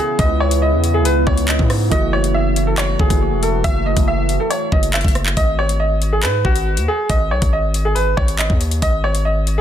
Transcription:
Already playing: C#3 B3 E4 G#4
0.19 C#2 D#5, kick, closed hi-hat
0.40 C#5
0.51 closed hi-hat
0.62 D#5
0.73 E2
0.84 closed hi-hat
0.94 G#4
1.00 C#2
1.05 B4, closed hi-hat
1.27 C#2 C#5, kick
1.38 closed hi-hat
1.48 D#5, clap, closed hi-hat
1.59 G#2, kick
1.70 cross-stick, open hi-hat
1.90 F#1 E3 A3 F#4 D#5, kick, closed hi-hat
2.13 C#5
2.24 closed hi-hat
2.34 E5
2.56 closed hi-hat
2.67 A4
2.78 C#5, clap, closed hi-hat
2.99 F#1 G#4, kick
3.10 F#1, kick, closed hi-hat
3.32 E1
3.43 A4, closed hi-hat
3.64 F#1 E5, kick, closed hi-hat
3.86 D#5
3.97 F#1, kick, closed hi-hat
4.08 E5
4.29 closed hi-hat
4.40 A4
4.50 C#5, closed hi-hat
4.72 F#1 D#5, kick
4.83 closed hi-hat
4.94 E5, clap, closed hi-hat
5.01 F#1, kick, closed hi-hat
5.08 closed hi-hat
5.15 cross-stick, closed hi-hat
5.26 clap
5.37 G#1 D#5, kick, closed hi-hat
5.59 C#5
5.69 closed hi-hat
5.80 D#5
6.02 closed hi-hat
6.13 G#4
6.23 G#2 B4, clap, closed hi-hat
6.45 G#1 F#4, kick
6.56 closed hi-hat
6.77 D#2, closed hi-hat
6.88 G#4
7.10 G#1 D#5, kick, closed hi-hat
7.31 B1 C#5
7.42 G#1, kick, closed hi-hat
7.53 D#5
7.74 closed hi-hat
7.85 G#4
7.95 B4, closed hi-hat
8.17 G#1 C#5, kick
8.28 closed hi-hat
8.39 D#5, clap, closed hi-hat
8.50 D#2, kick
8.61 closed hi-hat
8.71 closed hi-hat
8.82 G#1 D#5, kick, closed hi-hat
9.04 C#5
9.15 closed hi-hat
9.25 D#5
9.47 closed hi-hat

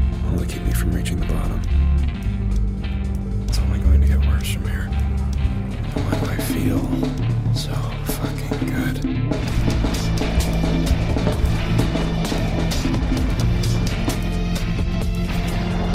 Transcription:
Already playing: C2
0.02 open hi-hat
0.12 C#2, snare, open hi-hat
0.28 kick
0.39 cross-stick, closed hi-hat
0.54 muted upright bass stroke, open hi-hat
0.65 A#1, open hi-hat
0.92 closed hi-hat
1.07 F2
1.18 F1, open hi-hat
1.44 cross-stick, closed hi-hat
1.61 open hi-hat
1.70 C#2, open hi-hat
1.98 closed hi-hat
2.06 D#2
2.14 C2, open hi-hat
2.24 G#1, open hi-hat
2.51 cross-stick, closed hi-hat
2.67 open hi-hat
2.77 C#2, open hi-hat
3.04 closed hi-hat
3.21 muted upright bass stroke, open hi-hat
3.31 G#1, open hi-hat
3.40 snare
3.49 snare
3.57 C2, cross-stick, closed hi-hat
3.74 open hi-hat
3.84 C#2, open hi-hat
4.11 closed hi-hat
4.37 G#1, open hi-hat
4.65 cross-stick, closed hi-hat
4.72 E2
4.81 G#2, open hi-hat
4.90 C#2, open hi-hat
5.17 closed hi-hat
5.34 open hi-hat
5.44 G#2, open hi-hat
5.71 cross-stick, closed hi-hat
5.86 B1, open hi-hat
5.96 snare
6.12 snare
6.22 snare, hi-hat pedal
6.39 snare
6.50 high tom
6.66 high tom
6.76 hi-hat pedal, high tom
6.93 high tom
7.03 snare
7.19 floor tom
7.29 floor tom, hi-hat pedal
7.46 floor tom
7.56 snare
7.72 snare
7.82 hi-hat pedal
8.09 snare
8.24 snare
8.35 hi-hat pedal
8.51 snare
8.62 high tom
8.78 high tom
8.88 hi-hat pedal
9.04 high tom
9.15 floor tom
9.31 snare
9.42 hi-hat pedal
9.58 floor tom
9.68 snare
9.84 snare
9.94 hi-hat pedal
10.21 snare
10.37 kick
10.47 snare, hi-hat pedal
10.63 snare
10.74 high tom
10.90 kick
11.00 snare, hi-hat pedal
11.16 snare
11.27 snare
11.43 kick
11.54 snare, hi-hat pedal
11.70 floor tom
11.79 snare
11.95 snare
12.06 hi-hat pedal
12.32 snare
12.48 snare
12.58 snare, hi-hat pedal
12.74 snare
12.85 high tom
13.01 snare
13.11 hi-hat pedal, high tom
13.29 snare
13.39 floor tom
13.55 snare
13.65 floor tom, hi-hat pedal
13.81 snare
13.92 snare
14.08 snare

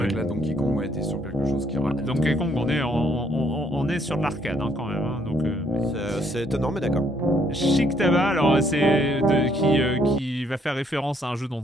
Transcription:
Already playing: G2
0.16 F2
0.35 D#2
0.55 C#2
0.94 G#1
1.33 C#2
1.73 C#2
2.13 D#2
2.51 A#1
2.90 D#2
3.29 D#2
3.69 C#2
4.08 G#1
4.48 C#2
4.87 G#1
5.27 D#2
5.66 A#1
6.05 G#1
6.45 C2
6.81 C#2 F3 C#4
7.20 G#1 F3 C#4
7.60 C#2 F3 C#4
8.00 G#1 F3 C#4
8.40 D#2 G3 D#4
8.78 A#1 G3 D#4
9.17 D#2 G3 D#4
9.58 D#2 G3 D#4
9.98 C#2 G#3 F4

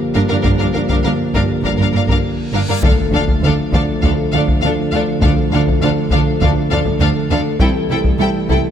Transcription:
Already playing: D3 F3 A#3 G4
0.15 G1 G2 D4 A#4 F5
0.28 G2 D4 A#4 F5
0.43 G1 G2 D4 A#4 F5, taiko, reverse cymbal
0.58 G2 D4 A#4 F5
0.73 G1 G2 D4 A#4 F5
0.89 G2 D4 A#4 F5, taiko
1.04 G1 G2 D4 A#4 F5
1.33 G1 G2 D4 A#4 F5, taiko
1.63 G1 G2 D4 A#4 F5, taiko
1.77 G2 D4 A#4
1.82 F5
1.93 G1 G2 D4 A#4 F5
2.08 G2 D4 A#4 F5, taiko
2.53 G1 G2 D4 A#4 F5
2.68 G2 D4 A#4 F5
2.82 D2 D3 F3 A3 D4 A4 F5, taiko, impact
3.12 D2 D4 A4 F5
3.28 taiko
3.42 D2 A4 F5
3.46 D4
3.73 D2 D4 A4 F5, taiko
4.02 D2 D4 A4 F5, taiko
4.32 D2 D4 A4 F5
4.48 taiko
4.61 D2 A4 F5
4.65 D4
4.92 D2 D4 A4 F5
5.21 D2 D4 A4 F5, taiko
5.51 D2 D4 A4 F5
5.67 taiko
5.81 D2 D4 A4 F5
6.10 D2 D4 A4 F5, taiko
6.41 D2 D4 A4 F5, taiko
6.70 D2 D4 A4 F5
6.85 taiko
7.00 D2 D4 A4 F5
7.30 D2 D4 A4 F5
7.59 C2 E3 G3 A3 E4 A4 G5, taiko
7.89 C2 E4 A4 G5
8.04 taiko
8.19 C2 E4 A4 G5
8.49 C2 E4 A4 G5, taiko

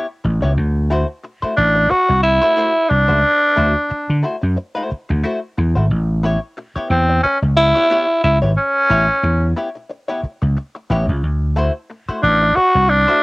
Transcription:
0.24 A1, muted hollow-body jazz guitar stroke
0.42 C#2 B3 E4 G4 C#5
0.57 D2
0.90 A3 E4 F#4 C5
1.23 muted hollow-body jazz guitar stroke
1.42 A3 E4 F#4 C5, muted slap bass stroke
1.56 A1 D4, muted hollow-body jazz guitar stroke
1.75 muted hollow-body jazz guitar stroke
1.90 F#4, muted hollow-body jazz guitar stroke, muted slap bass stroke
2.09 C2, muted hollow-body jazz guitar stroke
2.23 E4
2.42 A3 E4 F#4 C5
2.56 A3 E4 F#4 C5
2.89 C2 D4, muted hollow-body jazz guitar stroke
3.08 C#2 A3 E4 F#4 C5
3.56 D2 A3 E4 F#4 C5
3.90 muted hollow-body jazz guitar stroke, muted slap bass stroke
4.10 D3
4.23 A3 E4 F#4 C5
4.42 F#2, muted hollow-body jazz guitar stroke
4.57 muted hollow-body jazz guitar stroke
4.75 A3 E4 F#4 C5
4.90 muted hollow-body jazz guitar stroke, muted slap bass stroke
5.09 D2, muted hollow-body jazz guitar stroke
5.24 A3 E4 F#4 C5
5.58 E2, muted hollow-body jazz guitar stroke
5.75 G#1 A3 E4 F#4 C5
5.91 A1
6.23 B3 E4 G4 C#5
6.57 muted hollow-body jazz guitar stroke
6.76 B3 E4 G4 C#5, muted slap bass stroke
6.90 E2 C4, muted hollow-body jazz guitar stroke
7.09 muted hollow-body jazz guitar stroke
7.23 C#4, muted slap bass stroke, muted hollow-body jazz guitar stroke
7.42 C#2, muted hollow-body jazz guitar stroke
7.57 E4
7.75 B3 E4 G4 C#5
7.90 B3 E4 G4 C#5
8.23 C#2 E4, muted hollow-body jazz guitar stroke
8.42 G#1 B3 E4 G4 C#5
8.57 C#4
8.90 A1 B3 E4 G4 C#5
9.23 E2, muted hollow-body jazz guitar stroke
9.56 B3 E4 G4 C#5
9.75 muted hollow-body jazz guitar stroke
9.90 muted hollow-body jazz guitar stroke
10.08 B3 E4 G4 C#5
10.23 muted slap bass stroke, muted hollow-body jazz guitar stroke
10.42 C#2, muted hollow-body jazz guitar stroke
10.57 muted hollow-body jazz guitar stroke
10.75 muted hollow-body jazz guitar stroke
10.90 A1 B3 E4 G4 C#5
11.08 C#2, muted hollow-body jazz guitar stroke
11.23 D2
11.56 A3 E4 F#4 C5
11.90 muted hollow-body jazz guitar stroke
12.08 A3 E4 F#4 C5, muted slap bass stroke
12.23 A1 D4, muted hollow-body jazz guitar stroke
12.42 muted hollow-body jazz guitar stroke
12.56 F#4, muted hollow-body jazz guitar stroke, muted slap bass stroke
12.75 C2, muted hollow-body jazz guitar stroke
12.89 D4
13.08 A3 E4 F#4 C5

